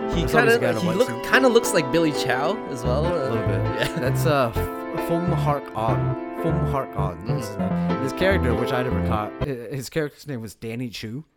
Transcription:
Already playing: grand piano E4 G4, analog synth pad G4 E5 A5
0.00 grand piano A3 C4 E4 G4
0.12 analog synth bass A1, grand piano B3 C#4 E4 G4, analog synth pad C#5 B5
1.33 grand piano B3 C#4 E4 G4
1.64 grand piano B3 C#4 E4 A4
2.13 grand piano B3 C#4 E4 G4
2.44 grand piano B3 C#4 E4 G4
2.85 analog synth bass D2
3.04 grand piano C4 E4 F4 A4
3.34 analog synth bass A1, grand piano C4 E4 F4 C5
3.46 analog synth bass A1
3.64 grand piano C4 E4 F4 A4
4.06 analog synth bass C2
4.55 analog synth bass F1, grand piano C4 E4 F4 A4
4.97 grand piano C4 E4 F4 A4
5.28 analog synth bass D2
5.77 analog synth bass C2
5.88 analog synth bass C2, grand piano C4 E4 F4 A4
6.37 grand piano C4 E4 F4 A4
6.49 analog synth bass D2
6.98 analog synth bass D2
7.29 analog synth bass D3, grand piano G4 C5
7.41 grand piano B4 E5
7.59 analog synth bass F#2, grand piano C5 F5
7.71 analog synth bass F2
7.89 grand piano C4 E4 G4 A4
8.19 analog synth bass E2, grand piano C4 E4 G4 A4
8.31 analog synth bass E2
8.50 grand piano C4 E4 G4 G#4
8.58 grand piano A4
8.91 analog synth bass F2
9.41 analog synth bass C2, grand piano C4 E4

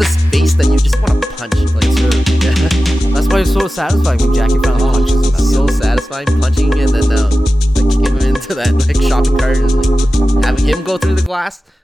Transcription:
Already playing: sub bass D#2
0.04 clap, shaker
0.18 shaker
0.33 sub bass D#2, tonewheel organ A#3 D#4 G4, closed hi-hat, shaker
0.48 shaker
0.63 sub bass G#1, tonewheel organ C4 D#4 G#4, shaker
0.78 shaker
0.93 cross-stick, closed hi-hat, shaker
1.07 sub bass G#1, tonewheel organ C4 D#4 G#4, kick, shaker
1.22 cross-stick, shaker
1.37 shaker
1.52 sub bass D#2, tonewheel organ C4 D#4 G#4, kick, cross-stick, closed hi-hat, shaker
1.67 shaker
1.82 sub bass C2, tonewheel organ C4 D#4 G4, snare, shaker
1.97 snare, shaker
2.12 snare, closed hi-hat, shaker
2.26 sub bass D2, tonewheel organ C4 D#4 G4, snare, shaker
2.41 snare, shaker
2.56 snare, shaker
2.71 sub bass C2, tonewheel organ C4 D#4 G4, snare, closed hi-hat, shaker
2.86 snare, shaker
3.00 sub bass G1, tonewheel organ A#3 D4 G4, shaker
3.15 shaker
3.30 cross-stick, shaker
3.45 sub bass G1, tonewheel organ A#3 D4 G4, shaker
3.60 cross-stick, shaker
3.75 shaker
3.89 sub bass D2, tonewheel organ A#3 D4 G4, shaker
4.05 shaker
4.19 sub bass F1, tonewheel organ C4 F4 G#4, shaker
4.34 shaker
4.49 shaker
4.64 sub bass F1, cross-stick, shaker
4.79 shaker
4.94 shaker
5.08 sub bass F1, shaker
5.24 shaker
5.38 sub bass G1, tonewheel organ A#3 D4 G4, shaker
5.53 shaker
5.68 cross-stick, shaker
5.83 sub bass G1, tonewheel organ A#3 D4 G4, shaker
5.98 cross-stick, shaker
6.13 shaker
6.27 sub bass D2, tonewheel organ A#3 D4 G4, cross-stick, shaker
6.42 shaker
6.57 sub bass G#1, tonewheel organ C4 D#4 G#4, shaker
6.72 cross-stick, shaker
6.87 shaker
7.02 sub bass A#1, shaker
7.17 shaker
7.31 tonewheel organ C4 D#4 G#4, shaker
7.46 sub bass G#1, shaker
7.61 shaker
7.75 sub bass G1, tonewheel organ A#3 D4 G4, shaker
7.91 shaker
8.06 cross-stick, closed hi-hat, shaker
8.20 sub bass G1, tonewheel organ A#3 D4 G4, shaker
8.35 cross-stick, shaker
8.50 shaker
8.65 sub bass D2, tonewheel organ A#3 D4 G4, closed hi-hat, shaker
8.80 shaker
8.94 sub bass F1, tonewheel organ C4 F4 G#4, shaker
9.10 shaker
9.25 closed hi-hat, shaker
9.39 sub bass F1, cross-stick, shaker
9.54 shaker
9.69 shaker
9.84 sub bass F1, closed hi-hat, shaker
9.99 shaker
10.13 sub bass G1, tonewheel organ A#3 D4 G4, shaker
10.28 shaker
10.43 cross-stick, closed hi-hat, shaker
10.58 sub bass G1, tonewheel organ A#3 D4 G4, shaker
10.73 cross-stick, shaker
10.88 shaker
11.02 sub bass D2, tonewheel organ A#3 D4 G4, cross-stick, closed hi-hat, shaker
11.17 shaker

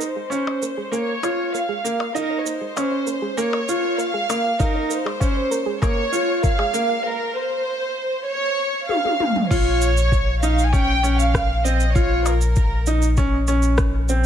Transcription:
0.00 synth arpeggio sound A#4, violin section C5, shaker
0.16 synth arpeggio sound G#4
0.30 grand piano C#4, synth arpeggio sound F5, shaker
0.47 synth arpeggio sound C#5, percussion blips
0.62 synth arpeggio sound A#4, shaker
0.77 synth arpeggio sound G#4
0.91 grand piano A#3, violin section C#5, synth arpeggio sound G#5, shaker
1.23 grand piano F4, synth arpeggio sound C#5, percussion blips, shaker
1.54 synth arpeggio sound A#4, violin section F5, shaker
1.69 synth arpeggio sound G#4
1.84 grand piano A#3, shaker
1.99 synth arpeggio sound F5, percussion blips
2.15 grand piano D#4, violin section A#4, synth arpeggio sound F5, shaker
2.30 synth arpeggio sound C#5
2.39 violin section C#5
2.46 synth arpeggio sound A#4, violin section C5, shaker
2.61 synth arpeggio sound G#4
2.76 grand piano C#4, synth arpeggio sound F5, percussion blips, shaker
2.92 synth arpeggio sound C#5
3.07 synth arpeggio sound A#4, shaker
3.22 synth arpeggio sound G#4
3.37 grand piano A#3, violin section C#5, synth arpeggio sound G#5, shaker
3.53 percussion blips
3.68 grand piano F4, synth arpeggio sound C#5, shaker
3.98 synth arpeggio sound A#4, violin section F5, shaker
4.14 synth arpeggio sound G#4
4.29 grand piano A#3, percussion blips, shaker
4.44 synth arpeggio sound F5
4.59 grand piano D#4, violin section A#4, synth arpeggio sound F5, kick, shaker
4.75 synth arpeggio sound C#5
4.90 synth arpeggio sound A#4, violin section C5, shaker
5.06 synth arpeggio sound G#4, percussion blips
5.20 grand piano C#4, synth arpeggio sound F5, kick, shaker
5.35 synth arpeggio sound C#5
5.51 synth arpeggio sound A#4, shaker
5.66 synth arpeggio sound G#4
5.82 grand piano A#3, violin section C#5, synth arpeggio sound G#5, kick, percussion blips, shaker
6.12 grand piano F4, synth arpeggio sound C#5, shaker
6.43 synth arpeggio sound A#4, violin section F5, kick, shaker
6.59 synth arpeggio sound G#4, percussion blips
6.74 grand piano A#3, shaker
6.89 synth arpeggio sound F5
7.05 violin section A#4
7.35 violin section C5
8.28 violin section C#5
8.89 violin section F5, high tom
9.05 high tom
9.20 mid tom
9.36 mid tom
9.51 analog synth bass A#1, grand piano F4, violin section C#5, kick, crash, shaker
9.82 shaker
9.97 shaker
10.12 kick, shaker
10.43 grand piano D#4, violin section F5, shaker
10.59 shaker
10.66 violin section G#5
10.72 grand piano C#4, violin section G5, kick, shaker
11.03 grand piano C#4, shaker
11.20 violin section F5, shaker
11.34 kick, cross-stick, shaker
11.64 grand piano C4, violin section D#5, shaker
11.80 shaker
11.95 grand piano F4, violin section C#5, kick, shaker
12.26 violin section A#4, percussion blips, shaker
12.41 shaker
12.56 kick, shaker
12.86 grand piano D#4, shaker
13.02 shaker
13.17 grand piano C#4, kick, shaker
13.47 grand piano C#4, shaker
13.62 shaker
13.78 kick, cross-stick, shaker
14.09 grand piano C4, shaker

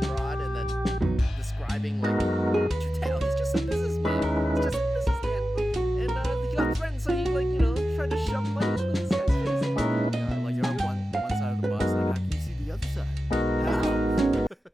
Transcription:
Already playing: tonewheel organ C#2 G4
0.02 snare, ride
0.17 tonewheel organ B1, kick, ride
0.67 tonewheel organ A#1, hi-hat pedal
0.85 snare
1.01 hollow-body jazz guitar F#3 B3 D#4, floor tom
1.19 tonewheel organ G#1, kick, crash
1.68 tonewheel organ G#2, kick, hi-hat pedal, ride
2.03 tonewheel organ G#3 B3 D#4 F#4 A#4, ride
2.19 tonewheel organ F#2, kick, ride
2.54 hollow-body jazz guitar G#4
2.70 tonewheel organ D#2, hollow-body jazz guitar B4, kick, hi-hat pedal, ride
3.06 hollow-body jazz guitar C5
3.20 tonewheel organ C#2, hollow-body jazz guitar C#5, kick, ride
3.54 hollow-body jazz guitar E4, snare
3.70 tonewheel organ E2, hollow-body jazz guitar G#4, kick, hi-hat pedal, ride
4.04 tonewheel organ G#3 C#4 D#4 E4 B4, hollow-body jazz guitar B4
4.21 tonewheel organ D#2, hollow-body jazz guitar A#4, kick, ride
4.57 hollow-body jazz guitar B4
4.72 tonewheel organ B1, hollow-body jazz guitar C#5, kick, hi-hat pedal, ride
5.06 tonewheel organ B1, hollow-body jazz guitar A#4, kick, ride
5.22 tonewheel organ G#1, hollow-body jazz guitar B4, kick, ride
5.57 hollow-body jazz guitar G#4, ride
5.73 tonewheel organ A#1, hollow-body jazz guitar F#4, kick, hi-hat pedal, ride
6.08 hollow-body jazz guitar A#4, ride
6.24 tonewheel organ B1, hollow-body jazz guitar B4, kick, ride
6.58 tonewheel organ G#3 B3 D#4 F#4 A#4, hollow-body jazz guitar D#4
6.74 tonewheel organ G#1, kick, hi-hat pedal, ride
7.09 hollow-body jazz guitar F4, ride
7.25 tonewheel organ B1, hollow-body jazz guitar F#4, kick, ride
7.59 hollow-body jazz guitar E4, kick
7.76 tonewheel organ D#2, hollow-body jazz guitar G#4, kick, hi-hat pedal, ride
8.11 hollow-body jazz guitar A4, ride
8.26 tonewheel organ G#2, hollow-body jazz guitar A#4, kick, ride
8.44 snare
8.60 tonewheel organ G#3 B3 D#4 F#4 A#4, hollow-body jazz guitar B4, snare
8.76 tonewheel organ F#2, hollow-body jazz guitar C5, hi-hat pedal
8.94 snare
9.10 tonewheel organ F#2, hollow-body jazz guitar C#5, snare
9.27 tonewheel organ C#3, hollow-body jazz guitar B4, kick, crash
9.44 hollow-body jazz guitar C#5, snare
9.61 hollow-body jazz guitar B4, snare
9.76 tonewheel organ A#2 G#3 C#4 D#4 E4 B4, kick, hi-hat pedal, ride
9.80 hollow-body jazz guitar A#4
10.13 hollow-body jazz guitar D#5, ride
10.28 tonewheel organ B2, hollow-body jazz guitar E5, kick
10.63 hollow-body jazz guitar G#5, snare
10.78 tonewheel organ G2, hollow-body jazz guitar G5, kick, hi-hat pedal, ride
11.13 tonewheel organ G2, hollow-body jazz guitar F5, ride
11.29 tonewheel organ G#2, hollow-body jazz guitar F#5, kick, ride
11.64 hollow-body jazz guitar B4
11.79 tonewheel organ F#2 G#3 B3 D#4 F#4 A#4, kick, hi-hat pedal, ride
12.16 ride
12.31 tonewheel organ D#2, kick, ride
12.47 tonewheel organ B1
12.63 tonewheel organ G#1
12.81 tonewheel organ C#2, kick, hi-hat pedal, ride
13.17 ride
13.30 tonewheel organ B1 G#3 B3 D#4 F#4 A#4, kick, ride
13.67 hollow-body jazz guitar E4 E5
13.83 tonewheel organ A1, hollow-body jazz guitar D#4 D#5, kick, hi-hat pedal, ride
14.18 hollow-body jazz guitar C#4 C#5, snare, ride
14.33 tonewheel organ G#1, hollow-body jazz guitar B3 B4, kick, ride

